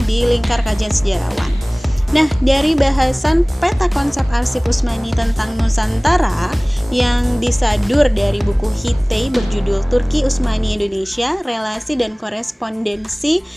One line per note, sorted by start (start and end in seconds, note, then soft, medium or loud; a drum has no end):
0.20 0.36 A#1 loud
0.20 open hi-hat loud
0.44 0.52 A#1 medium
0.44 kick loud
0.44 snare loud
0.67 0.83 A#1 medium
0.67 open hi-hat loud
0.91 1.06 A#1 medium
0.91 kick loud
1.14 1.30 A#1 loud
1.14 open hi-hat loud
1.37 1.53 A#1 loud
1.37 kick loud
1.37 snare loud
1.61 1.77 A#1 loud
1.61 open hi-hat loud
1.84 1.92 C2 medium
1.84 kick loud
2.08 2.23 C2 medium
2.08 open hi-hat loud
2.31 2.39 C2 medium
2.31 kick loud
2.55 2.70 C2 medium
2.55 open hi-hat loud
2.78 2.94 C2 medium
2.78 kick loud
3.02 3.17 C2 loud
3.02 open hi-hat loud
3.25 3.41 C2 loud
3.25 kick loud
3.48 3.64 C2 medium
3.48 open hi-hat loud
3.72 3.80 C2 medium
3.72 kick loud
3.95 4.11 C2 loud
3.95 open hi-hat loud
4.19 4.27 C2 medium
4.19 kick loud
4.42 4.58 C2 medium
4.42 open hi-hat loud
4.66 4.81 C2 medium
4.66 kick loud
4.89 5.05 C2 loud
4.89 open hi-hat loud
5.12 5.28 C2 loud
5.12 kick loud
5.36 5.52 C2 medium
5.36 open hi-hat medium
5.59 5.67 A1 medium
5.59 kick loud
5.83 5.98 A1 loud
5.83 open hi-hat loud
6.06 6.14 A1 medium
6.06 kick loud
6.30 6.45 A1 medium
6.30 open hi-hat medium
6.53 6.69 A1 medium
6.53 kick loud
6.77 6.92 A1 medium
6.77 open hi-hat loud
7.00 7.16 A1 loud
7.00 kick loud
7.23 7.39 A1 medium
7.23 open hi-hat loud
7.47 7.55 A1 medium
7.47 kick loud
7.70 7.86 A1 loud
7.70 open hi-hat loud
7.94 8.02 A1 medium
7.94 kick loud
8.17 8.33 A1 medium
8.17 open hi-hat medium
8.41 8.56 A1 medium
8.41 kick loud
8.64 8.80 A1 loud
8.64 open hi-hat loud
8.87 9.03 A1 medium
8.87 kick loud
9.11 9.27 A1 medium
9.11 open hi-hat medium
9.34 10.71 F1 medium
9.34 snare loud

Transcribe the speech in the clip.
di lingkar kajian sejarawan. Nah, dari bahasan peta konsep arsip Usmani tentang Nusantara yang disadur dari buku Hitei berjudul Turki Usmani Indonesia, Relasi dan Korespondensi